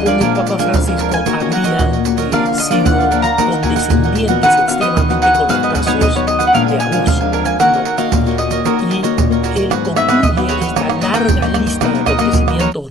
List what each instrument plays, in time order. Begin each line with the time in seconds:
Already playing: nylon-string guitar F2
0.06 nylon-string guitar F3 G#3 D4, cavaquinho A#4 F5 G#5, mandolin D5, pandeiro, shaker
0.20 nylon-string guitar A#2 F3 G#3 D4, cavaquinho D4 A#4 F5 G#5, pandeiro, shaker, surdo
0.35 cavaquinho A#4 F5 G#5, pandeiro, shaker
0.47 muted cavaquinho stroke, pandeiro, shaker
0.59 nylon-string guitar F3 G#3 D4, cavaquinho A#4 F5 G#5, pandeiro, shaker
0.73 nylon-string guitar F2, mandolin F5, pandeiro, shaker, surdo
0.87 nylon-string guitar F3 G#3 D4, cavaquinho A#4 F5 G#5, pandeiro, shaker
0.99 cavaquinho D4 A#4 F5 G#5, pandeiro, shaker
1.12 cavaquinho A#4 F5 G#5, mandolin G#5, pandeiro, shaker
1.26 nylon-string guitar D#3 A#3 C#4 F#4, cavaquinho F#4 A#4 C#5 D#5, pandeiro, shaker, surdo
1.40 nylon-string guitar A#3 C#4 F#4, cavaquinho A#4 C#5 D#5, pandeiro, shaker
1.52 cavaquinho F#4 A#4 C#5 D#5, mandolin F#5, pandeiro
1.64 cavaquinho A#4 C#5 D#5, pandeiro, shaker
1.79 nylon-string guitar A#2 A#3 C#4 F#4, pandeiro, shaker, surdo
1.93 cavaquinho A#4 C#5 D#5, pandeiro, shaker
2.05 nylon-string guitar A#3 C#4 F#4, muted cavaquinho stroke, pandeiro, shaker
2.17 cavaquinho A#4 C#5 D#5, pandeiro, shaker
2.32 nylon-string guitar D3 F3 A#3 D4, cavaquinho D4 A#4 D5 F5, mandolin F5, pandeiro, shaker, surdo
2.45 cavaquinho D5 F5, pandeiro, shaker
2.58 mandolin D#5, muted cavaquinho stroke, pandeiro, shaker
2.70 nylon-string guitar F3 A#3 D4, cavaquinho A#4 D5 F5, mandolin D5, pandeiro, shaker
2.85 nylon-string guitar D3, mandolin F#5, pandeiro, shaker, surdo
2.98 cavaquinho A#4 D5 F5, pandeiro, shaker
3.11 nylon-string guitar F3 A#3 D4, cavaquinho D4 A#4 D5 F5, pandeiro, shaker
3.22 cavaquinho A#4 D5 F5, mandolin A#5, pandeiro, shaker
3.38 nylon-string guitar D#3 A#3 D#4 F#4, cavaquinho F#4 A#4 D#5 F#5, pandeiro, shaker, surdo
3.52 cavaquinho A#4 D#5 F#5, pandeiro, shaker
3.63 nylon-string guitar A#3 D#4 F#4, cavaquinho F#4 A#4 D#5 F#5, mandolin G#5, pandeiro, surdo
3.76 cavaquinho A#4 D#5 F#5, pandeiro, shaker
3.90 nylon-string guitar A#2 A#3 D#4 F#4, pandeiro, shaker, surdo
4.03 cavaquinho A#4 D#5 F#5, pandeiro, shaker
4.15 muted cavaquinho stroke, pandeiro, shaker
4.28 nylon-string guitar B3 C#4 F#4, cavaquinho A#4 D#5 F#5, pandeiro, shaker
4.43 nylon-string guitar D#3, cavaquinho D#4 B4 C#5 F#5, mandolin F#5, pandeiro, shaker, surdo
4.57 cavaquinho B4 C#5 F#5, pandeiro, shaker
4.68 nylon-string guitar B3 C#4 F#4, mandolin F5, muted cavaquinho stroke, pandeiro
4.81 cavaquinho B4 C#5 F#5, mandolin D#5, pandeiro, shaker
4.97 nylon-string guitar D#3, pandeiro, shaker, surdo
5.09 nylon-string guitar B3 C#4 F#4, cavaquinho B4 C#5 F#5, pandeiro, shaker
5.22 cavaquinho D#4 B4 C#5 F#5, mandolin F#5, pandeiro
5.34 cavaquinho B4 C#5 F#5, pandeiro, shaker
5.49 nylon-string guitar G#2 F#3 B3 D#4, cavaquinho F#4 G#4 B4 F#5, mandolin F5, pandeiro, shaker, surdo
5.62 cavaquinho G#4 B4 F#5, mandolin D#5, pandeiro, shaker
5.75 cavaquinho F#4 G#4 B4 F#5, pandeiro, shaker, surdo
5.86 nylon-string guitar F#3 B3 D#4, cavaquinho G#4 B4 F#5, mandolin C#5 D#5, pandeiro, shaker
6.01 nylon-string guitar D#3, mandolin D#5, pandeiro, shaker, surdo
6.15 nylon-string guitar F#3 B3 D#4, cavaquinho G#4 B4 F#5, mandolin C#5, pandeiro, shaker
6.27 mandolin D#5, muted cavaquinho stroke, pandeiro
6.39 cavaquinho G#4 B4 F#5, pandeiro, shaker
6.47 mandolin F#5
6.53 nylon-string guitar A#2 F3 G#3 D4, cavaquinho D4 A#4 F5 G#5, mandolin F5, pandeiro, shaker, surdo
6.66 cavaquinho A#4 F5 G#5, pandeiro, shaker
6.80 mandolin G#5, muted cavaquinho stroke, pandeiro, shaker
6.92 nylon-string guitar F3 G#3 D4, cavaquinho A#4 F5 G#5, pandeiro, shaker
7.07 nylon-string guitar F2, mandolin F5, pandeiro, shaker, surdo
7.20 nylon-string guitar F3 G#3 D4, cavaquinho A#4 F5 G#5, pandeiro, shaker
7.32 cavaquinho D4 A#4 F5 G#5, pandeiro
7.45 cavaquinho A#4 F5 G#5, mandolin G#5, pandeiro, shaker
7.60 nylon-string guitar D#3 A#3 C#4 F#4, cavaquinho F#4 A#4 C#5 D#5, mandolin F#5, pandeiro, shaker, surdo
7.73 cavaquinho A#4 C#5 D#5, pandeiro, shaker
7.85 cavaquinho F#4 A#4 C#5 D#5, pandeiro
7.98 nylon-string guitar A#3 C#4 F#4, cavaquinho A#4 C#5 D#5, mandolin F5, pandeiro, shaker
8.12 nylon-string guitar A#2, pandeiro, shaker, surdo
8.26 nylon-string guitar A#3 C#4 F#4, cavaquinho A#4 C#5 D#5, pandeiro, shaker
8.38 mandolin D#5, muted cavaquinho stroke, pandeiro
8.51 cavaquinho A#4 C#5 D#5, pandeiro, shaker
8.65 nylon-string guitar D#3 A#3 C#4 F#4, cavaquinho F#4 A#4 C#5 D#5, pandeiro, shaker, surdo
8.79 cavaquinho A#4 C#5 D#5, pandeiro, shaker
8.91 muted cavaquinho stroke, pandeiro
9.03 nylon-string guitar A#3 C#4 F#4, cavaquinho A#4 C#5 D#5, pandeiro, shaker
9.17 nylon-string guitar A#2, pandeiro, shaker, surdo
9.30 nylon-string guitar A#3 C#4 F#4, cavaquinho A#4 C#5 D#5, pandeiro, shaker
9.43 cavaquinho F#4 A#4 C#5 D#5, pandeiro, shaker
9.56 cavaquinho A#4 C#5 D#5, pandeiro, shaker
9.70 nylon-string guitar G#2 F#3 B3 D#4, cavaquinho F#4 G#4 B4 F#5, pandeiro, tamborim, shaker, surdo
9.85 pandeiro, shaker
9.95 nylon-string guitar F#3 B3 D#4, cavaquinho F#4 G#4 B4 F#5, mandolin E5, pandeiro, tamborim, shaker
10.09 cavaquinho F#4 G#4 B4 F#5, pandeiro, tamborim, shaker
10.23 nylon-string guitar D#3, mandolin D#5, pandeiro, shaker, surdo
10.36 nylon-string guitar F#3 B3 D#4, cavaquinho G#4 B4 F#5, pandeiro, tamborim, shaker
10.49 cavaquinho F#4 G#4 B4 F#5, mandolin C#5, pandeiro
10.61 cavaquinho G#4 B4 F#5, pandeiro, shaker
10.75 nylon-string guitar G2 D#3 A#3 C#4, cavaquinho D#4 G4 C#5 D#5, pandeiro, tamborim, shaker, surdo
10.90 pandeiro, tamborim, shaker
11.01 nylon-string guitar D#3 A#3 C#4, cavaquinho D#4 G4 C#5 D#5, mandolin D#5, pandeiro
11.14 nylon-string guitar D#3 A#3 C#4, cavaquinho D#4 G4 C#5 D#5, mandolin G5, pandeiro, tamborim, shaker
11.29 nylon-string guitar G2, pandeiro, shaker, surdo
11.42 nylon-string guitar D#3 A#3 C#4, cavaquinho G4 C#5 D#5, pandeiro, tamborim, shaker
11.54 nylon-string guitar D#3 A#3 C#4, pandeiro, tamborim, shaker
11.67 cavaquinho G4 C#5 D#5, pandeiro, shaker
11.81 nylon-string guitar B2 F#3 A#3 D#4, cavaquinho D#4 A#4 B4 D#5, pandeiro, tamborim, shaker, surdo
11.95 pandeiro, shaker
12.06 cavaquinho D#4 A#4 B4 D#5, mandolin D#5, pandeiro, tamborim, shaker, surdo
12.19 nylon-string guitar F#3 A#3 D#4, cavaquinho D#4 A#4 B4 D#5, pandeiro, tamborim, shaker
12.33 nylon-string guitar F#2, pandeiro, shaker, surdo
12.48 cavaquinho A#4 B4 D#5, pandeiro, tamborim, shaker
12.59 nylon-string guitar F#3 A#3 D#4, cavaquinho D#4 A#4 B4 D#5, mandolin C#5, pandeiro, shaker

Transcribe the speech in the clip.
con el Papa Francisco habrían eh, sido condescendientes extremadamente con los casos de abuso, ¿no? Y él concluye esta larga lista de acontecimientos,